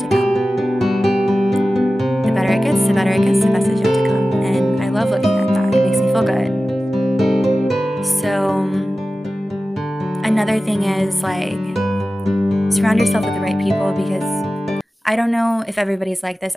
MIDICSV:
0, 0, Header, 1, 2, 480
1, 0, Start_track
1, 0, Key_signature, 1, "major"
1, 0, Tempo, 940439
1, 57, Time_signature, 4, 2, 24, 8
1, 1498, Tempo, 913242
1, 2458, Tempo, 960000
1, 3418, Tempo, 1011804
1, 5818, Tempo, 975610
1, 7327, End_track
2, 0, Start_track
2, 0, Title_t, "Nylon-string guitar"
2, 0, Program_c, 0, 24
2, 0, Note_on_c, 0, 50, 47
2, 0, Note_on_c, 0, 59, 55
2, 0, Note_on_c, 0, 69, 93
2, 54, Note_off_c, 0, 69, 0
2, 56, Note_on_c, 0, 67, 96
2, 61, Note_on_c, 0, 47, 75
2, 62, Note_off_c, 0, 59, 0
2, 64, Note_off_c, 0, 50, 0
2, 180, Note_on_c, 0, 59, 55
2, 287, Note_off_c, 0, 59, 0
2, 293, Note_on_c, 0, 59, 53
2, 296, Note_on_c, 0, 62, 52
2, 396, Note_off_c, 0, 67, 0
2, 413, Note_on_c, 0, 55, 50
2, 413, Note_on_c, 0, 66, 75
2, 527, Note_off_c, 0, 59, 0
2, 528, Note_off_c, 0, 66, 0
2, 530, Note_on_c, 0, 67, 87
2, 534, Note_on_c, 0, 59, 56
2, 646, Note_off_c, 0, 55, 0
2, 652, Note_on_c, 0, 55, 64
2, 769, Note_off_c, 0, 59, 0
2, 773, Note_off_c, 0, 62, 0
2, 776, Note_on_c, 0, 59, 55
2, 779, Note_on_c, 0, 62, 62
2, 890, Note_off_c, 0, 59, 0
2, 896, Note_on_c, 0, 59, 57
2, 996, Note_off_c, 0, 47, 0
2, 999, Note_off_c, 0, 62, 0
2, 1016, Note_off_c, 0, 55, 0
2, 1017, Note_off_c, 0, 59, 0
2, 1018, Note_on_c, 0, 48, 69
2, 1141, Note_on_c, 0, 57, 58
2, 1259, Note_off_c, 0, 57, 0
2, 1264, Note_on_c, 0, 57, 57
2, 1266, Note_on_c, 0, 64, 64
2, 1385, Note_on_c, 0, 55, 62
2, 1493, Note_off_c, 0, 57, 0
2, 1499, Note_on_c, 0, 57, 58
2, 1616, Note_off_c, 0, 55, 0
2, 1622, Note_on_c, 0, 55, 58
2, 1720, Note_off_c, 0, 67, 0
2, 1741, Note_off_c, 0, 57, 0
2, 1743, Note_off_c, 0, 64, 0
2, 1747, Note_on_c, 0, 57, 55
2, 1750, Note_on_c, 0, 64, 63
2, 1864, Note_off_c, 0, 57, 0
2, 1870, Note_on_c, 0, 57, 52
2, 1960, Note_off_c, 0, 48, 0
2, 1963, Note_off_c, 0, 64, 0
2, 1976, Note_on_c, 0, 69, 102
2, 1979, Note_on_c, 0, 48, 78
2, 1981, Note_off_c, 0, 55, 0
2, 1984, Note_off_c, 0, 57, 0
2, 2104, Note_on_c, 0, 55, 57
2, 2217, Note_off_c, 0, 55, 0
2, 2223, Note_on_c, 0, 55, 50
2, 2227, Note_on_c, 0, 63, 54
2, 2341, Note_on_c, 0, 60, 53
2, 2457, Note_off_c, 0, 55, 0
2, 2463, Note_on_c, 0, 55, 53
2, 2573, Note_off_c, 0, 60, 0
2, 2579, Note_on_c, 0, 60, 52
2, 2674, Note_off_c, 0, 69, 0
2, 2691, Note_off_c, 0, 55, 0
2, 2692, Note_off_c, 0, 63, 0
2, 2694, Note_off_c, 0, 48, 0
2, 2696, Note_on_c, 0, 55, 50
2, 2696, Note_on_c, 0, 75, 89
2, 2698, Note_on_c, 0, 63, 52
2, 2811, Note_off_c, 0, 55, 0
2, 2817, Note_on_c, 0, 55, 55
2, 2926, Note_off_c, 0, 75, 0
2, 2939, Note_on_c, 0, 72, 86
2, 2941, Note_on_c, 0, 48, 55
2, 3054, Note_off_c, 0, 60, 0
2, 3060, Note_on_c, 0, 60, 44
2, 3177, Note_off_c, 0, 55, 0
2, 3177, Note_off_c, 0, 63, 0
2, 3183, Note_on_c, 0, 55, 51
2, 3184, Note_on_c, 0, 63, 51
2, 3299, Note_off_c, 0, 55, 0
2, 3305, Note_on_c, 0, 55, 48
2, 3414, Note_off_c, 0, 60, 0
2, 3418, Note_off_c, 0, 55, 0
2, 3420, Note_on_c, 0, 60, 50
2, 3536, Note_on_c, 0, 55, 45
2, 3640, Note_off_c, 0, 72, 0
2, 3654, Note_off_c, 0, 55, 0
2, 3657, Note_off_c, 0, 63, 0
2, 3659, Note_on_c, 0, 55, 45
2, 3660, Note_on_c, 0, 69, 70
2, 3662, Note_on_c, 0, 63, 52
2, 3774, Note_off_c, 0, 60, 0
2, 3775, Note_off_c, 0, 69, 0
2, 3777, Note_on_c, 0, 72, 72
2, 3780, Note_on_c, 0, 60, 43
2, 3882, Note_off_c, 0, 55, 0
2, 3884, Note_off_c, 0, 48, 0
2, 3884, Note_off_c, 0, 63, 0
2, 3899, Note_off_c, 0, 72, 0
2, 3901, Note_off_c, 0, 60, 0
2, 3902, Note_on_c, 0, 71, 72
2, 3906, Note_on_c, 0, 50, 63
2, 4028, Note_on_c, 0, 55, 44
2, 4145, Note_off_c, 0, 55, 0
2, 4150, Note_on_c, 0, 55, 38
2, 4154, Note_on_c, 0, 62, 44
2, 4268, Note_off_c, 0, 62, 0
2, 4274, Note_on_c, 0, 62, 41
2, 4388, Note_off_c, 0, 55, 0
2, 4393, Note_on_c, 0, 55, 42
2, 4501, Note_off_c, 0, 62, 0
2, 4507, Note_on_c, 0, 62, 42
2, 4628, Note_off_c, 0, 55, 0
2, 4631, Note_off_c, 0, 62, 0
2, 4634, Note_on_c, 0, 55, 41
2, 4637, Note_on_c, 0, 62, 42
2, 4750, Note_off_c, 0, 55, 0
2, 4756, Note_on_c, 0, 55, 43
2, 4846, Note_off_c, 0, 50, 0
2, 4850, Note_off_c, 0, 62, 0
2, 4869, Note_off_c, 0, 55, 0
2, 4879, Note_on_c, 0, 50, 57
2, 4993, Note_on_c, 0, 54, 39
2, 5106, Note_off_c, 0, 54, 0
2, 5112, Note_on_c, 0, 54, 39
2, 5114, Note_on_c, 0, 62, 41
2, 5220, Note_off_c, 0, 62, 0
2, 5226, Note_on_c, 0, 62, 43
2, 5318, Note_off_c, 0, 71, 0
2, 5341, Note_off_c, 0, 54, 0
2, 5347, Note_on_c, 0, 54, 43
2, 5460, Note_off_c, 0, 62, 0
2, 5466, Note_on_c, 0, 62, 37
2, 5582, Note_off_c, 0, 54, 0
2, 5587, Note_off_c, 0, 62, 0
2, 5588, Note_on_c, 0, 54, 38
2, 5592, Note_on_c, 0, 62, 45
2, 5700, Note_off_c, 0, 54, 0
2, 5706, Note_on_c, 0, 54, 40
2, 5807, Note_off_c, 0, 50, 0
2, 5807, Note_off_c, 0, 62, 0
2, 5822, Note_off_c, 0, 54, 0
2, 5826, Note_on_c, 0, 71, 82
2, 5830, Note_on_c, 0, 43, 62
2, 5946, Note_on_c, 0, 55, 41
2, 6066, Note_off_c, 0, 55, 0
2, 6072, Note_on_c, 0, 55, 43
2, 6078, Note_on_c, 0, 62, 46
2, 6196, Note_on_c, 0, 50, 39
2, 6309, Note_off_c, 0, 55, 0
2, 6315, Note_on_c, 0, 55, 42
2, 6409, Note_off_c, 0, 71, 0
2, 6429, Note_off_c, 0, 50, 0
2, 6434, Note_on_c, 0, 50, 48
2, 6435, Note_on_c, 0, 74, 79
2, 6544, Note_off_c, 0, 55, 0
2, 6544, Note_off_c, 0, 62, 0
2, 6548, Note_off_c, 0, 74, 0
2, 6550, Note_on_c, 0, 55, 46
2, 6550, Note_on_c, 0, 62, 47
2, 6551, Note_on_c, 0, 78, 74
2, 6660, Note_off_c, 0, 55, 0
2, 6666, Note_on_c, 0, 55, 44
2, 6768, Note_off_c, 0, 43, 0
2, 6775, Note_off_c, 0, 78, 0
2, 6776, Note_off_c, 0, 50, 0
2, 6782, Note_on_c, 0, 50, 45
2, 6782, Note_on_c, 0, 76, 66
2, 6903, Note_off_c, 0, 55, 0
2, 6909, Note_on_c, 0, 55, 49
2, 7024, Note_off_c, 0, 55, 0
2, 7027, Note_off_c, 0, 62, 0
2, 7030, Note_on_c, 0, 55, 45
2, 7033, Note_on_c, 0, 62, 50
2, 7139, Note_off_c, 0, 50, 0
2, 7145, Note_on_c, 0, 50, 45
2, 7239, Note_off_c, 0, 76, 0
2, 7259, Note_off_c, 0, 55, 0
2, 7263, Note_on_c, 0, 74, 72
2, 7265, Note_on_c, 0, 55, 46
2, 7327, Note_off_c, 0, 50, 0
2, 7327, Note_off_c, 0, 55, 0
2, 7327, Note_off_c, 0, 62, 0
2, 7327, Note_off_c, 0, 74, 0
2, 7327, End_track
0, 0, End_of_file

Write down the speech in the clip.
to come. The better it gets, the better it gets, the best is yet to come. And I love looking at that. It makes me feel good. So, another thing is like surround yourself with the right people because I don't know if everybody's like this.